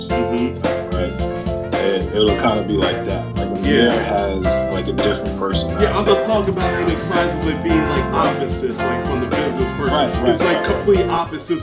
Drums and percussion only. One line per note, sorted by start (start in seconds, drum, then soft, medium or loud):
0.10 kick medium
0.10 closed hi-hat medium
0.38 closed hi-hat medium
0.64 snare loud
0.64 closed hi-hat medium
0.92 kick medium
0.92 closed hi-hat medium
1.19 kick medium
1.19 closed hi-hat medium
1.34 snare soft
1.46 kick medium
1.46 closed hi-hat medium
1.73 snare loud
1.73 closed hi-hat medium
1.88 snare soft
1.88 closed hi-hat medium
2.01 kick medium
2.01 closed hi-hat medium
2.28 kick loud
2.28 closed hi-hat medium
2.55 closed hi-hat medium
2.82 snare loud
2.82 closed hi-hat medium
3.09 kick medium
3.09 closed hi-hat medium
3.36 kick medium
3.36 closed hi-hat medium
3.64 kick medium
3.64 closed hi-hat medium
3.91 snare loud
3.91 closed hi-hat medium
4.17 closed hi-hat medium
4.44 kick loud
4.44 closed hi-hat medium
4.58 closed hi-hat medium
4.71 closed hi-hat medium
4.98 snare loud
4.98 closed hi-hat medium
5.26 kick medium
5.26 closed hi-hat medium
5.53 kick medium
5.53 closed hi-hat medium
5.68 snare soft
5.80 kick medium
5.80 closed hi-hat medium
6.08 snare medium
6.34 mid tom medium
6.47 floor tom medium
6.60 kick loud
6.60 crash medium
6.87 kick medium
6.87 closed hi-hat medium
7.15 snare loud
7.15 closed hi-hat medium
7.42 kick medium
7.42 closed hi-hat medium
7.69 kick medium
7.69 closed hi-hat medium
7.84 snare soft
7.96 kick medium
7.96 closed hi-hat medium
8.24 snare loud
8.24 closed hi-hat medium
8.39 snare soft
8.51 kick medium
8.51 closed hi-hat medium
8.78 closed hi-hat medium
9.05 kick medium
9.05 closed hi-hat medium
9.32 snare loud
9.32 closed hi-hat medium
9.60 kick medium
9.60 closed hi-hat medium
9.87 kick medium
9.87 closed hi-hat medium
10.14 kick medium
10.14 closed hi-hat medium
10.41 snare loud
10.41 closed hi-hat medium
10.67 kick medium
10.67 closed hi-hat medium
10.94 kick loud
10.94 closed hi-hat medium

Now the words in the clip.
something mm-hmm. like that, right? It, it'll kind of be like that. Like Amir Yeah. has like a different personality. yeah, I'm just talking about in the size of it being like Right. opposites, like from the business person. Right, right, it's like complete opposites,